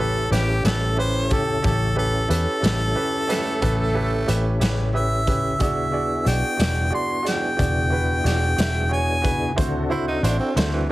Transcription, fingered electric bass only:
0.00 0.28 A1 medium
0.31 0.62 A1 medium
0.64 1.59 A1 medium
1.65 2.26 A1 medium
2.30 2.45 E2 medium
2.63 2.93 A1 medium
3.62 4.24 A1 medium
4.28 4.59 A1 medium
4.61 5.61 A1 medium
5.61 6.23 E1 medium
6.26 6.41 B1 medium
6.59 6.90 E1 medium
7.59 8.21 E1 medium
8.24 8.55 E1 medium
8.58 9.58 E1 medium
9.58 10.20 D2 medium
10.23 10.38 A1 medium
10.56 10.86 D2 medium

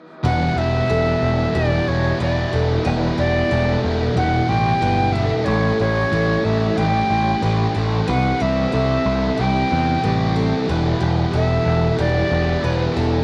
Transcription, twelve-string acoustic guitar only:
0.25 0.89 B4 medium
0.58 0.93 G4 medium
0.90 1.55 A4 medium
1.55 2.56 G4 medium
2.20 2.52 B4 medium
2.53 2.84 A4 medium
2.85 3.18 B4 medium
3.18 3.54 G4 medium
3.51 4.16 A4 medium
4.17 5.18 G4 medium
4.82 5.14 B4 medium
5.15 5.45 A4 medium
5.46 5.79 A4 medium
5.80 6.16 G4 medium
6.13 6.78 A4 medium
6.78 7.78 G4 medium
7.42 7.74 B4 medium
7.75 8.07 A4 medium
8.08 8.72 B4 medium
8.40 8.75 G4 medium
8.72 9.38 A4 medium
9.37 10.39 G4 medium
10.04 10.36 B4 medium
10.36 10.68 A4 medium
10.69 11.33 B4 medium
11.01 11.36 G4 medium
11.33 11.98 A4 medium
11.99 13.00 G4 medium
12.64 12.96 B4 medium
12.97 13.24 A4 medium

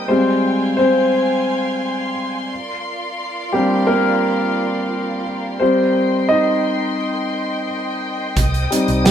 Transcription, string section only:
0.00 2.46 G5 medium
0.09 2.48 F5 medium
0.09 2.48 G#5 medium
0.09 5.57 C6 medium
2.50 5.58 F4 medium
2.50 8.33 A#4 medium
2.50 5.58 D5 medium
2.50 5.58 F5 medium
5.61 9.11 D#5 medium
5.61 9.11 G5 medium
5.61 8.34 C6 medium
8.37 9.11 C5 medium
8.37 9.11 D#6 medium

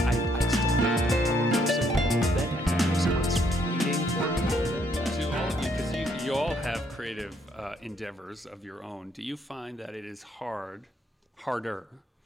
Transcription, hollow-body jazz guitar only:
0.00 0.77 A#3 medium
0.00 0.78 F4 medium
0.00 0.80 D5 loud
0.00 0.79 A5 medium
0.79 1.48 A#3 loud
0.79 1.50 F4 medium
0.79 1.50 A4 medium
0.84 1.51 F5 loud
1.51 2.19 A#3 medium
1.51 2.20 F4 medium
1.51 2.20 A4 medium
1.56 2.21 D5 medium
2.22 2.39 F3 medium
2.22 2.39 F4 medium
2.22 2.40 A4 medium
2.22 2.40 D#5 loud
3.05 4.17 F3 medium
3.05 4.18 F4 medium
3.05 4.19 A4 medium
3.10 4.20 D#5 medium
4.20 4.46 F3 medium
4.20 4.46 F4 medium
4.20 4.47 A4 medium
4.20 4.47 D#5 loud
4.47 5.30 D#3 loud
4.47 5.30 D4 medium
4.47 5.31 G4 medium
4.51 5.33 F5 loud
4.51 5.32 A5 medium
5.32 6.02 D#3 loud
5.32 6.02 D4 loud
5.32 6.03 G4 medium
5.32 6.03 A4 medium
5.37 6.04 G5 loud
6.04 6.72 D3 medium
6.04 6.72 D#3 medium
6.04 6.73 G4 medium
6.04 6.73 A4 medium
6.09 6.74 F5 medium
6.75 6.92 C#4 medium
6.75 6.92 G#4 medium
6.75 6.93 A#4 medium
6.75 6.93 F5 loud
7.58 8.70 F3 medium
7.58 8.71 F4 medium
7.58 8.72 A#4 medium
7.64 8.73 D#5 loud
8.72 8.98 F3 medium
8.72 8.99 F4 medium
8.72 8.99 A#4 medium
8.72 9.00 D#5 loud

